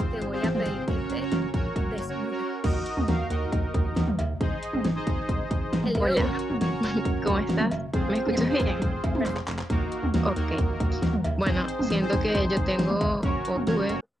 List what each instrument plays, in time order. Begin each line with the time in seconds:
Already playing: analog polysynth C4 F4 G#4 C5
0.00 analog synth bass G#1
0.21 analog synth bass G#1, closed hi-hat
0.32 analog polysynth C4 F4 G#4 C5
0.43 analog synth bass G#1, snare, closed hi-hat
0.54 analog polysynth C4 F4 G#4 C5, mid tom
0.66 analog synth bass G#1, closed hi-hat
0.88 analog synth bass F#1, analog polysynth C#4 F#4 A#4 C#5, kick, closed hi-hat
1.10 analog synth bass F#1, closed hi-hat
1.21 analog polysynth C#4 F#4 A#4 C#5
1.32 analog synth bass F#1, snare, closed hi-hat
1.54 analog synth bass A#1, analog polysynth C#4 F#4 A#4 C#5, kick, closed hi-hat
1.76 analog synth bass F#1, kick, closed hi-hat
1.98 analog synth bass F#1, closed hi-hat
2.09 analog polysynth C#4 F#4 A#4 C#5
2.31 analog polysynth C#4 F#4 A#4 C#5
2.64 analog synth bass D#2, analog polysynth D#4 F#4 A#4 D#5, kick, closed hi-hat, crash
2.86 closed hi-hat
2.97 analog synth bass D#2, mid tom
3.08 analog synth bass D#2, analog polysynth D#4 F#4 A#4 F5, snare, closed hi-hat
3.30 analog synth bass D#2, analog polysynth D#4 F#4 A#4 D#5, closed hi-hat
3.52 analog synth bass D#2, kick, closed hi-hat
3.74 analog synth bass D#2, kick, closed hi-hat
3.96 analog synth bass D#2, snare, closed hi-hat
4.08 mid tom
4.19 analog synth bass D#2, closed hi-hat, cowbell
4.41 analog synth bass G#1, analog polysynth D#4 G#4 C5 D#5, kick, closed hi-hat
4.63 closed hi-hat
4.73 analog synth bass G#1, mid tom
4.84 analog synth bass G#1, snare, closed hi-hat
4.96 analog polysynth D#4 G#4 C5 D#5
5.07 analog synth bass G#1, analog polysynth D#4 G#4 C5 D#5, kick, closed hi-hat
5.29 analog synth bass G#1, kick, closed hi-hat
5.51 analog synth bass G#1, kick, closed hi-hat
5.73 analog synth bass G#1, snare, closed hi-hat
5.84 mid tom
5.95 analog synth bass G#1, kick, closed hi-hat, cowbell
6.17 analog synth bass F#1, analog polysynth C#4 F#4 A#4 C#5, kick, closed hi-hat
6.39 closed hi-hat
6.50 analog synth bass F#1, mid tom
6.61 analog synth bass F#1, analog polysynth C#4 F#4 A#4 C#5, snare, closed hi-hat
6.83 analog synth bass F#1, analog polysynth C#4 F#4 A#4 C#5, closed hi-hat
7.05 analog synth bass F#1, kick, closed hi-hat
7.27 analog synth bass F#1, kick, closed hi-hat
7.49 analog synth bass F#1, snare, closed hi-hat
7.60 mid tom
7.71 analog synth bass F#1, closed hi-hat, cowbell
7.93 analog synth bass F1, analog polysynth C4 F4 G#4 C5, kick, closed hi-hat
8.15 closed hi-hat
8.26 analog synth bass F1, mid tom
8.37 analog synth bass F1, snare, closed hi-hat
8.49 analog polysynth C4 F4 G#4 C5
8.60 analog synth bass F1, analog polysynth C4 F4 G#4 C5, kick, closed hi-hat
8.82 analog synth bass F1, kick, closed hi-hat
9.04 analog synth bass F1, kick, closed hi-hat, cowbell
9.15 mid tom
9.26 analog synth bass F1, clap, closed hi-hat
9.37 clap
9.48 analog synth bass F1, clap, closed hi-hat
9.59 clap
9.70 analog synth bass D#2, analog polysynth A#3 D#4 F#4 A#4, kick, closed hi-hat
9.92 closed hi-hat
10.03 analog synth bass D#2, mid tom
10.14 analog synth bass D#2, analog polysynth A#3 D#4 F#4 A#4, snare, closed hi-hat
10.36 analog synth bass D#2, analog polysynth A#3 D#4 F#4 A#4, closed hi-hat
10.58 analog synth bass D#2, kick, closed hi-hat
10.80 analog synth bass D#2, kick, closed hi-hat
11.02 analog synth bass D#2, snare, closed hi-hat
11.13 mid tom
11.24 analog synth bass D#2, closed hi-hat, cowbell
11.46 analog synth bass G#1, analog polysynth C4 D#4 G#4 C5, kick, closed hi-hat
11.68 closed hi-hat
11.79 analog synth bass G#1, mid tom
11.90 analog synth bass G#1, snare, closed hi-hat
12.01 analog polysynth C4 D#4 G#4 C5
12.13 analog synth bass G#1, analog polysynth C4 D#4 G#4 C5, kick, closed hi-hat
12.35 analog synth bass G#1, kick, closed hi-hat
12.57 analog synth bass G#1, kick, closed hi-hat
12.79 analog synth bass G#1, snare, closed hi-hat
12.90 mid tom
13.01 analog synth bass G#1, kick, closed hi-hat, cowbell
13.23 analog synth bass F#1, analog polysynth C#4 F#4 A#4 C#5, kick, closed hi-hat
13.45 closed hi-hat
13.56 analog synth bass F#1, mid tom
13.67 analog synth bass F#1, analog polysynth C#4 F#4 A#4 C#5, snare, closed hi-hat
13.89 analog synth bass F#1, analog polysynth C#4 F#4 A#4 C#5, closed hi-hat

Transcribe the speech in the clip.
te voy a pedir que te desmutes. Hola, ¿cómo estás? ¿Me escuchas bien? Perfecto. Ok. Bueno, siento que yo tengo o tuve